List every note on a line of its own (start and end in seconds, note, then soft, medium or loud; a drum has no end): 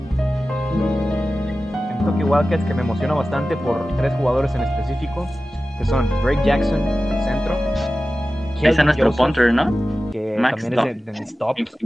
0.00 0.10 F3 soft
0.00 0.10 G3 soft
0.00 0.11 A#3 soft
0.00 1.97 A#3 soft
0.00 0.12 C#4 soft
0.00 0.13 C#5 medium
0.00 0.13 D#5 medium
0.10 1.66 C2 medium
0.10 1.98 E3 medium
0.10 1.99 C4 medium
0.10 1.98 G#4 medium
0.19 0.46 D#5 medium
0.49 0.77 C5 medium
0.71 1.98 E3 soft
0.71 2.00 G#3 soft
0.78 2.02 A#3 soft
0.78 2.04 D#4 medium
0.78 1.08 C#5 medium
1.11 1.67 D#5 medium
1.70 2.23 F#5 medium
1.70 muted upright bass stroke soft
1.99 3.86 F2 medium
1.99 5.79 D#3 medium
1.99 5.81 G3 soft
1.99 5.82 G#3 soft
1.99 3.58 C4 soft
1.99 5.78 F4 medium
1.99 3.89 G4 medium
2.06 5.84 D#4 medium
3.00 3.29 D#5 medium
3.34 3.62 C5 medium
3.60 5.82 C4 soft
3.60 5.84 F4 soft
3.67 3.94 D5 medium
3.90 5.47 C2 medium
3.90 9.63 G#5 medium
3.98 4.54 D#5 medium
4.59 4.90 F5 medium
5.53 5.81 C#2 medium
5.79 7.70 F#1 medium
5.79 9.62 F#3 medium
5.79 10.13 A#3 medium
5.79 9.62 E4 medium
5.88 6.17 A#4 medium
6.11 6.44 C5 medium
6.37 6.57 C#5 medium
6.43 9.64 G#3 soft
6.43 9.66 A#3 soft
6.51 9.69 C#4 soft
6.51 9.71 E4 soft
6.60 6.76 D5 medium
6.86 7.13 D#5 medium
7.11 7.42 E5 medium
7.33 7.36 D#5 medium
7.49 7.66 C#5 medium
7.66 7.74 D#5 medium
7.73 9.63 C#2 medium
7.82 9.36 E5 medium
9.65 10.13 G#1 medium
9.65 10.13 G#3 soft
9.65 10.13 A#3 soft
9.65 10.13 C4 soft
9.65 10.13 C4 medium
9.65 10.13 A#4 medium
9.69 10.13 G#3 medium
9.69 10.13 D#4 soft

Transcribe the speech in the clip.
Kentucky Wildcats que me emociona bastante por tres jugadores en específico, que son Drake Jackson, el centro, ese es nuestro punter, ¿no? Que también es de, mis tops.